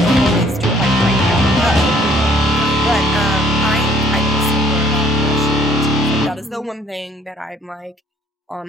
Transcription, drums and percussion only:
0.08 open hi-hat medium
0.17 kick medium
0.26 kick medium
0.26 snare medium
0.63 high tom medium
1.00 mid tom medium
1.19 mid tom medium
1.38 floor tom medium
1.57 floor tom medium
1.76 snare medium
1.76 floor tom medium

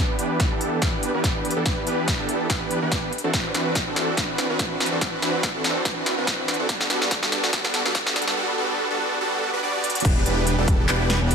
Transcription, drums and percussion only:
0.19 closed hi-hat medium
0.40 kick loud
0.40 snare medium
0.40 closed hi-hat medium
0.61 closed hi-hat medium
0.82 kick loud
0.82 snare medium
0.82 closed hi-hat medium
1.03 closed hi-hat medium
1.24 kick loud
1.24 snare medium
1.24 closed hi-hat medium
1.45 closed hi-hat soft
1.51 closed hi-hat medium
1.66 kick loud
1.66 snare medium
1.66 closed hi-hat medium
1.87 closed hi-hat medium
2.08 kick loud
2.08 snare medium
2.08 closed hi-hat medium
2.29 closed hi-hat medium
2.50 kick loud
2.50 snare medium
2.50 closed hi-hat medium
2.71 closed hi-hat medium
2.92 kick medium
2.92 snare medium
2.92 closed hi-hat medium
3.13 closed hi-hat soft
3.18 closed hi-hat medium
3.33 kick loud
3.33 snare medium
3.33 closed hi-hat medium
3.54 snare medium
3.54 closed hi-hat medium
3.75 kick loud
3.75 snare medium
3.75 closed hi-hat medium
3.96 snare medium
3.96 closed hi-hat medium
4.17 kick loud
4.17 snare medium
4.17 closed hi-hat medium
4.38 snare medium
4.38 closed hi-hat medium
4.59 kick medium
4.59 snare medium
4.59 closed hi-hat medium
4.80 snare medium
4.80 closed hi-hat soft
4.86 closed hi-hat medium
5.01 kick loud
5.01 snare medium
5.01 closed hi-hat medium
5.22 snare medium
5.22 closed hi-hat medium
5.43 kick loud
5.43 snare medium
5.43 closed hi-hat medium
5.64 snare medium
5.64 closed hi-hat medium
5.85 kick loud
5.85 snare medium
5.85 closed hi-hat medium
6.06 snare medium
6.06 closed hi-hat medium
6.27 kick loud
6.27 snare medium
6.27 closed hi-hat medium
6.48 snare medium
6.48 closed hi-hat soft
6.54 closed hi-hat medium
6.69 kick loud
6.69 snare medium
6.69 closed hi-hat medium
6.81 snare medium
6.90 snare medium
6.90 closed hi-hat medium
7.02 snare medium
7.11 kick loud
7.11 snare loud
7.11 closed hi-hat medium
7.23 snare medium
7.32 snare medium
7.32 closed hi-hat medium
7.44 snare medium
7.53 kick medium
7.53 snare loud
7.53 closed hi-hat medium
7.65 snare medium
7.74 snare loud
7.74 closed hi-hat medium
7.86 snare medium
7.95 kick loud
7.95 snare loud
7.95 closed hi-hat medium
8.07 snare medium
8.16 snare loud
8.16 closed hi-hat medium
8.22 closed hi-hat medium
8.28 snare medium
9.84 closed hi-hat medium
9.90 closed hi-hat medium
9.95 closed hi-hat medium
10.00 closed hi-hat medium
10.05 kick loud
10.05 closed hi-hat medium
10.05 crash loud
10.26 closed hi-hat medium
10.47 closed hi-hat medium
10.68 kick loud
10.68 closed hi-hat medium
10.89 clap loud
10.89 closed hi-hat medium
11.10 snare medium
11.10 closed hi-hat medium
11.31 closed hi-hat medium

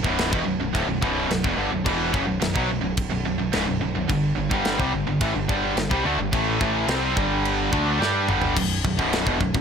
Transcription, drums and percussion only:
0.04 kick loud
0.19 snare loud
0.19 crash medium
0.33 kick loud
0.75 kick loud
0.75 crash medium
1.02 kick loud
1.31 snare loud
1.31 crash medium
1.44 kick loud
1.86 kick loud
1.86 crash medium
2.14 kick loud
2.42 snare loud
2.42 crash medium
2.56 kick loud
2.97 kick loud
2.97 crash medium
3.53 snare loud
3.53 crash medium
4.10 kick medium
4.10 crash medium
4.51 kick loud
4.65 snare loud
4.65 crash medium
4.80 kick loud
5.21 kick loud
5.21 crash medium
5.49 kick loud
5.77 snare loud
5.77 crash medium
5.91 kick loud
6.33 kick loud
6.33 crash medium
6.61 kick loud
6.88 snare loud
6.88 crash medium
7.17 kick loud
7.45 crash medium
7.73 kick loud
8.02 snare medium
8.29 mid tom loud
8.42 floor tom loud
8.57 kick loud
8.57 crash loud
8.57 crash medium
8.85 kick loud
8.99 kick medium
9.13 snare loud
9.13 crash medium
9.27 kick loud
9.41 kick medium
9.55 kick loud

